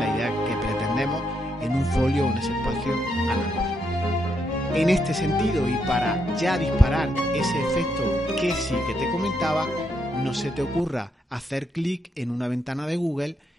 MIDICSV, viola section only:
0, 0, Header, 1, 2, 480
1, 0, Start_track
1, 0, Key_signature, -4, "minor"
1, 0, Tempo, 483871
1, 258, Time_signature, 6, 3, 24, 8
1, 1697, Tempo, 460829
1, 3617, Tempo, 449438
1, 9377, Tempo, 468750
1, 11276, End_track
2, 0, Start_track
2, 0, Title_t, "Viola section"
2, 0, Program_c, 0, 48
2, 0, Note_on_c, 0, 61, 57
2, 0, Note_on_c, 0, 63, 56
2, 240, Note_off_c, 0, 63, 0
2, 251, Note_on_c, 0, 60, 65
2, 252, Note_on_c, 0, 63, 64
2, 262, Note_off_c, 0, 61, 0
2, 1465, Note_off_c, 0, 60, 0
2, 1465, Note_off_c, 0, 63, 0
2, 1943, Note_on_c, 0, 56, 50
2, 1944, Note_on_c, 0, 60, 51
2, 2019, Note_off_c, 0, 56, 0
2, 2019, Note_off_c, 0, 60, 0
2, 2186, Note_on_c, 0, 60, 47
2, 2188, Note_on_c, 0, 56, 48
2, 2262, Note_off_c, 0, 60, 0
2, 2263, Note_off_c, 0, 56, 0
2, 2666, Note_on_c, 0, 60, 51
2, 2667, Note_on_c, 0, 56, 53
2, 2740, Note_off_c, 0, 60, 0
2, 2741, Note_off_c, 0, 56, 0
2, 2900, Note_on_c, 0, 60, 50
2, 2902, Note_on_c, 0, 56, 55
2, 2975, Note_off_c, 0, 60, 0
2, 2977, Note_off_c, 0, 56, 0
2, 3384, Note_on_c, 0, 55, 57
2, 3384, Note_on_c, 0, 60, 56
2, 3459, Note_off_c, 0, 60, 0
2, 3460, Note_off_c, 0, 55, 0
2, 3620, Note_on_c, 0, 60, 49
2, 3623, Note_on_c, 0, 55, 47
2, 3698, Note_off_c, 0, 60, 0
2, 3700, Note_off_c, 0, 55, 0
2, 4108, Note_on_c, 0, 60, 52
2, 4115, Note_on_c, 0, 56, 55
2, 4186, Note_off_c, 0, 60, 0
2, 4191, Note_off_c, 0, 56, 0
2, 4345, Note_on_c, 0, 56, 55
2, 4351, Note_on_c, 0, 60, 60
2, 4424, Note_off_c, 0, 56, 0
2, 4429, Note_off_c, 0, 60, 0
2, 4835, Note_on_c, 0, 65, 60
2, 4841, Note_on_c, 0, 56, 57
2, 4914, Note_off_c, 0, 65, 0
2, 4919, Note_off_c, 0, 56, 0
2, 5080, Note_on_c, 0, 65, 52
2, 5082, Note_on_c, 0, 56, 52
2, 5158, Note_off_c, 0, 65, 0
2, 5159, Note_off_c, 0, 56, 0
2, 5565, Note_on_c, 0, 56, 63
2, 5567, Note_on_c, 0, 65, 57
2, 5640, Note_off_c, 0, 56, 0
2, 5642, Note_off_c, 0, 65, 0
2, 5804, Note_on_c, 0, 56, 57
2, 5807, Note_on_c, 0, 65, 58
2, 5879, Note_off_c, 0, 56, 0
2, 5881, Note_off_c, 0, 65, 0
2, 6280, Note_on_c, 0, 56, 61
2, 6283, Note_on_c, 0, 63, 64
2, 6355, Note_off_c, 0, 56, 0
2, 6358, Note_off_c, 0, 63, 0
2, 6522, Note_on_c, 0, 56, 51
2, 6524, Note_on_c, 0, 63, 53
2, 6597, Note_off_c, 0, 56, 0
2, 6598, Note_off_c, 0, 63, 0
2, 6984, Note_on_c, 0, 56, 57
2, 6988, Note_on_c, 0, 65, 62
2, 7062, Note_off_c, 0, 56, 0
2, 7065, Note_off_c, 0, 65, 0
2, 7231, Note_on_c, 0, 56, 59
2, 7233, Note_on_c, 0, 65, 59
2, 7307, Note_off_c, 0, 56, 0
2, 7309, Note_off_c, 0, 65, 0
2, 7717, Note_on_c, 0, 55, 58
2, 7719, Note_on_c, 0, 67, 55
2, 7791, Note_off_c, 0, 55, 0
2, 7792, Note_off_c, 0, 67, 0
2, 7939, Note_on_c, 0, 67, 52
2, 7942, Note_on_c, 0, 55, 55
2, 8016, Note_off_c, 0, 67, 0
2, 8018, Note_off_c, 0, 55, 0
2, 8411, Note_on_c, 0, 67, 53
2, 8415, Note_on_c, 0, 55, 53
2, 8488, Note_off_c, 0, 67, 0
2, 8492, Note_off_c, 0, 55, 0
2, 8654, Note_on_c, 0, 67, 50
2, 8657, Note_on_c, 0, 55, 52
2, 8730, Note_off_c, 0, 67, 0
2, 8733, Note_off_c, 0, 55, 0
2, 9126, Note_on_c, 0, 64, 52
2, 9129, Note_on_c, 0, 55, 55
2, 9205, Note_off_c, 0, 64, 0
2, 9207, Note_off_c, 0, 55, 0
2, 9368, Note_on_c, 0, 55, 42
2, 9371, Note_on_c, 0, 64, 40
2, 9445, Note_off_c, 0, 55, 0
2, 9447, Note_off_c, 0, 64, 0
2, 9847, Note_on_c, 0, 55, 51
2, 9847, Note_on_c, 0, 64, 47
2, 9925, Note_off_c, 0, 55, 0
2, 9925, Note_off_c, 0, 64, 0
2, 10097, Note_on_c, 0, 64, 48
2, 10101, Note_on_c, 0, 55, 43
2, 10173, Note_off_c, 0, 64, 0
2, 10176, Note_off_c, 0, 55, 0
2, 10337, Note_on_c, 0, 58, 47
2, 10338, Note_on_c, 0, 65, 50
2, 10665, Note_off_c, 0, 58, 0
2, 10706, Note_on_c, 0, 56, 45
2, 11011, Note_off_c, 0, 65, 0
2, 11052, Note_on_c, 0, 64, 40
2, 11054, Note_on_c, 0, 55, 38
2, 11058, Note_off_c, 0, 56, 0
2, 11276, Note_off_c, 0, 55, 0
2, 11276, Note_off_c, 0, 64, 0
2, 11276, End_track
0, 0, End_of_file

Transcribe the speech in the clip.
la idea que pretendemos en un folio o en ese espacio analógico. En este sentido, y para ya disparar ese efecto que sí que te comentaba, no se te ocurra hacer clic en una ventana de Google